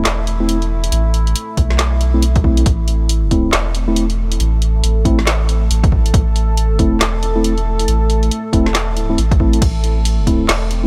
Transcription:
0.00 2.65 A3 medium
0.00 2.69 E4 medium
0.05 0.91 E1 medium
0.05 snare loud
0.05 clap medium
0.05 closed hi-hat medium
0.27 closed hi-hat medium
0.40 0.57 A3 medium
0.40 0.57 C4 medium
0.40 0.57 E4 medium
0.49 closed hi-hat medium
0.62 closed hi-hat soft
0.84 closed hi-hat medium
0.92 1.34 A1 loud
0.92 closed hi-hat medium
1.14 closed hi-hat medium
1.27 closed hi-hat soft
1.36 closed hi-hat medium
1.57 2.43 B1 loud
1.57 kick medium
1.57 closed hi-hat medium
1.70 snare soft
1.79 snare loud
1.79 clap medium
1.79 closed hi-hat medium
2.01 closed hi-hat medium
2.14 2.23 A3 medium
2.14 2.23 C4 medium
2.14 2.23 E4 loud
2.22 closed hi-hat medium
2.36 kick loud
2.36 closed hi-hat soft
2.44 2.65 B1 medium
2.44 2.63 A3 medium
2.44 2.63 C4 medium
2.44 2.63 E4 medium
2.44 kick medium
2.57 closed hi-hat medium
2.66 3.52 A1 loud
2.66 10.86 A3 medium
2.66 9.64 A4 medium
2.66 kick loud
2.66 closed hi-hat medium
2.88 closed hi-hat medium
3.09 closed hi-hat medium
3.31 3.50 A3 medium
3.31 3.50 C4 medium
3.31 3.50 E4 loud
3.31 kick medium
3.31 closed hi-hat medium
3.53 4.39 E1 loud
3.53 snare loud
3.53 clap medium
3.53 closed hi-hat medium
3.75 closed hi-hat medium
3.88 4.04 A3 medium
3.88 4.04 C4 medium
3.88 4.04 E4 loud
3.96 closed hi-hat medium
4.10 closed hi-hat soft
4.32 closed hi-hat medium
4.40 4.82 A1 loud
4.40 closed hi-hat medium
4.62 closed hi-hat medium
4.84 5.69 A1 medium
4.84 closed hi-hat medium
5.05 5.18 A3 loud
5.05 5.18 C4 medium
5.05 5.18 E4 loud
5.05 kick medium
5.05 closed hi-hat medium
5.19 snare soft
5.27 snare loud
5.27 clap medium
5.27 closed hi-hat medium
5.49 closed hi-hat medium
5.71 6.13 A1 medium
5.71 closed hi-hat medium
5.84 kick loud
5.84 closed hi-hat soft
5.92 kick medium
6.06 closed hi-hat medium
6.14 7.00 A1 loud
6.14 kick loud
6.14 closed hi-hat medium
6.36 closed hi-hat medium
6.57 closed hi-hat medium
6.79 6.97 A3 medium
6.79 6.97 C4 medium
6.79 6.97 E4 medium
6.79 kick medium
6.79 closed hi-hat medium
7.01 7.87 E1 medium
7.01 snare loud
7.01 clap medium
7.01 closed hi-hat medium
7.23 closed hi-hat soft
7.36 7.52 A3 medium
7.36 7.52 C4 medium
7.36 7.52 E4 loud
7.44 closed hi-hat medium
7.58 closed hi-hat soft
7.79 closed hi-hat medium
7.88 8.30 A1 medium
7.88 closed hi-hat medium
8.10 closed hi-hat medium
8.23 closed hi-hat soft
8.31 closed hi-hat medium
8.53 9.17 E1 loud
8.53 8.66 A3 loud
8.53 8.66 C4 medium
8.53 8.66 E4 loud
8.53 kick medium
8.53 closed hi-hat medium
8.66 snare soft
8.75 snare loud
8.75 clap medium
8.75 closed hi-hat medium
8.97 closed hi-hat soft
9.10 9.18 A3 medium
9.10 9.18 C4 medium
9.10 9.18 E4 medium
9.18 9.60 A1 medium
9.18 closed hi-hat medium
9.31 kick loud
9.31 closed hi-hat soft
9.40 9.58 A3 medium
9.40 9.58 C4 medium
9.40 9.58 E4 medium
9.40 kick medium
9.53 closed hi-hat medium
9.62 10.47 A1 loud
9.62 10.86 C4 medium
9.62 kick loud
9.62 closed hi-hat medium
9.62 ride medium
9.84 closed hi-hat medium
10.05 closed hi-hat medium
10.05 ride soft
10.27 10.45 A3 medium
10.27 10.45 C4 medium
10.27 10.45 E4 medium
10.27 kick medium
10.27 closed hi-hat medium
10.49 10.86 E1 loud
10.49 snare loud
10.49 clap medium
10.49 closed hi-hat medium
10.49 ride medium
10.71 closed hi-hat soft

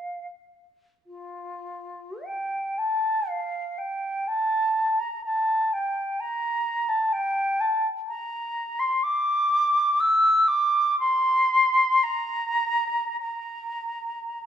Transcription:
0.00 0.26 F5 soft
1.06 2.25 F4 medium
2.23 2.79 G5 medium
2.78 3.30 A5 medium
3.29 3.79 F5 medium
3.78 4.29 G5 medium
4.27 5.01 A5 medium
4.99 5.23 A#5 medium
5.25 5.74 A5 medium
5.73 6.21 G5 medium
6.20 6.90 A#5 medium
6.88 7.14 A5 medium
7.12 7.61 G5 medium
7.60 7.86 A5 medium
8.07 8.80 A#5 medium
8.79 9.04 C6 medium
9.03 10.01 D6 medium
10.00 10.49 E6 medium
10.47 10.99 D6 medium
10.99 12.04 C6 loud
12.03 13.20 A#5 loud
13.20 14.46 A#5 medium

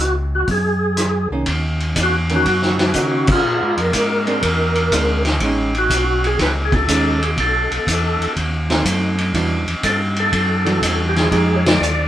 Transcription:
0.00 0.44 C#2 medium
0.00 0.16 F#4 medium
0.35 0.49 F#4 medium
0.47 1.27 F#2 medium
0.47 1.29 G#4 medium
0.47 kick soft
0.47 open hi-hat soft
0.97 cross-stick medium
0.97 closed hi-hat medium
1.30 1.46 C2 medium
1.30 1.46 D#3 soft
1.30 1.46 A#3 medium
1.30 1.46 C#4 medium
1.46 1.94 D#2 medium
1.46 kick soft
1.46 ride medium
1.80 ride soft
1.96 2.44 E2 medium
1.96 kick soft
1.96 hi-hat pedal soft
1.96 ride medium
2.03 2.17 F#4 medium
2.29 2.44 D#3 medium
2.29 2.45 A#3 medium
2.29 2.45 C#4 medium
2.29 ride soft
2.36 3.27 F#4 medium
2.45 2.93 F#2 medium
2.45 kick soft
2.45 ride medium
2.62 snare soft
2.78 snare soft
2.78 ride soft
2.94 3.43 C#3 medium
2.94 3.25 D#3 soft
2.94 3.26 A#3 soft
2.94 3.26 C#4 soft
2.94 kick soft
2.94 hi-hat pedal medium
2.94 ride medium
3.27 kick medium
3.27 crash medium
3.32 3.81 F4 medium
3.45 3.60 A#2 medium
3.62 3.78 G#2 medium
3.77 3.92 F2 medium
3.77 5.23 A#4 medium
3.77 ride soft
3.93 4.41 G#2 medium
3.93 kick soft
3.93 hi-hat pedal medium
3.93 ride medium
4.27 4.41 G#3 medium
4.27 4.42 C4 medium
4.27 4.42 D4 medium
4.27 ride soft
4.43 4.90 E2 medium
4.43 kick soft
4.43 ride medium
4.75 ride soft
4.92 5.39 D2 medium
4.92 5.22 G#3 medium
4.92 5.23 C4 medium
4.92 5.23 D4 medium
4.92 kick soft
4.92 hi-hat pedal medium
4.92 ride medium
5.25 snare soft
5.25 ride soft
5.40 5.89 A1 medium
5.40 5.72 G#3 medium
5.40 5.72 C#4 medium
5.40 kick soft
5.40 ride medium
5.44 5.73 D#4 medium
5.75 6.27 F#4 medium
5.75 ride soft
5.90 6.38 B1 medium
5.90 kick soft
5.90 hi-hat pedal medium
5.90 ride medium
6.24 6.40 G#4 medium
6.24 ride soft
6.39 6.87 C#2 medium
6.39 6.52 B4 loud
6.39 kick soft
6.39 snare soft
6.39 ride medium
6.65 6.74 G#4 medium
6.72 7.25 A4 medium
6.72 kick medium
6.72 ride soft
6.88 7.36 D#2 medium
6.88 7.19 G#3 medium
6.88 7.19 C#4 medium
6.88 7.19 D#4 medium
6.88 kick soft
6.88 hi-hat pedal medium
6.88 ride medium
7.22 7.31 G#4 medium
7.22 ride soft
7.37 7.69 B1 medium
7.37 8.33 A4 medium
7.37 kick soft
7.37 ride medium
7.71 7.79 B1 soft
7.71 ride soft
7.87 8.18 E2 medium
7.87 kick soft
7.87 hi-hat pedal medium
7.87 ride medium
8.19 8.27 E2 soft
8.19 ride soft
8.36 8.84 D#2 medium
8.36 kick soft
8.36 ride medium
8.70 9.31 A3 medium
8.70 9.32 C4 medium
8.70 9.32 D#4 medium
8.70 snare soft
8.70 ride soft
8.85 9.33 F#2 medium
8.85 kick soft
8.85 hi-hat pedal medium
8.85 ride medium
9.18 ride soft
9.34 9.65 E2 medium
9.34 9.64 E3 medium
9.34 9.65 G3 medium
9.34 9.65 D4 medium
9.34 9.65 F#4 medium
9.34 kick soft
9.34 ride medium
9.67 9.75 E2 soft
9.67 ride soft
9.83 10.31 G2 medium
9.83 10.00 A4 medium
9.83 kick soft
9.83 hi-hat pedal soft
9.83 ride medium
10.16 11.03 A4 medium
10.16 ride soft
10.32 10.80 F#2 medium
10.32 kick soft
10.32 ride medium
10.65 11.27 E3 medium
10.65 11.28 G3 medium
10.65 11.28 D4 medium
10.65 11.28 F#4 medium
10.65 ride soft
10.82 11.30 E2 medium
10.82 kick soft
10.82 hi-hat pedal medium
10.82 ride medium
11.09 11.17 G4 medium
11.16 11.57 G#4 medium
11.16 snare soft
11.16 ride soft
11.31 11.79 F2 medium
11.31 11.61 F3 medium
11.31 11.61 G#3 medium
11.31 11.61 D#4 medium
11.31 11.62 G4 medium
11.31 kick soft
11.31 ride medium
11.56 11.65 C#5 medium
11.66 12.07 D5 medium
11.66 snare medium
11.66 ride medium
11.80 12.07 D#2 medium
11.80 hi-hat pedal medium

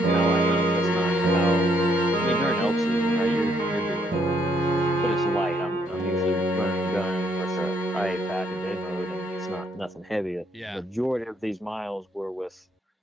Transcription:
0.00 1.21 F#2 soft
0.00 2.62 F3 soft
0.00 1.21 F3 soft
0.00 1.22 C#4 soft
0.00 4.14 A#4 soft
0.04 0.83 G#3 medium
0.04 1.22 B4 soft
0.84 1.27 F#3 soft
1.23 4.07 F#2 soft
1.23 4.08 F3 soft
1.23 2.14 F3 soft
1.23 4.08 C#4 soft
1.23 4.08 B4 soft
2.13 2.61 G#3 medium
2.59 4.13 D#3 soft
2.59 3.60 A#3 medium
3.59 4.14 G#3 soft
4.11 5.88 F#2 soft
4.11 5.59 C#3 soft
4.11 5.88 F3 soft
4.11 5.93 F3 soft
4.11 5.89 C#4 soft
4.11 5.60 G#4 soft
4.11 5.89 B4 soft
5.93 9.53 F#2 soft
5.93 9.54 F#3 soft
5.93 9.53 A#4 soft
6.00 9.60 F#3 soft
6.07 9.68 C#4 soft
6.14 9.74 A#4 soft
6.21 9.82 C#5 soft

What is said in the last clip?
how I hunt. That's not how. I mean, during elk season, right? You're you're doing, but it's light. I'm I'm usually running a gun with a IA pack and day mode, and it's not nothing heavy. Yeah. The majority of these miles were with